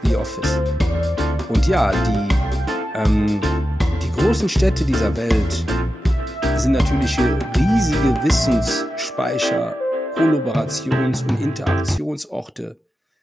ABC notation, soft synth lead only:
X:1
M:4/4
L:1/8
Q:"Swing 16ths" 1/4=80
K:Dm
V:1 name="Soft synth lead"
c2 d2 f2 g a- | a z6 z | e2 g2 g2 e2 | d2 c3 z3 |]